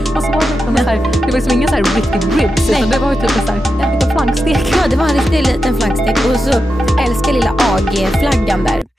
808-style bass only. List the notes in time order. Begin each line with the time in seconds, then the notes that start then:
Already playing: E1
0.41 E1
0.77 B1
1.31 E1
2.39 E1
2.57 E1
3.29 E1
3.65 B1
4.19 E1
4.91 B1
5.44 E1
6.16 E1
6.52 B1
7.06 F#1
8.14 E1
8.32 E1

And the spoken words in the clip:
Och så var det verkligen så här, det var liksom ingen så här riktigt ribs, Nej. utan det var ju typ en så här, Ja. liten flankstek. Ja, det var en riktig liten flankstek och så älskar lilla AG-flaggan där.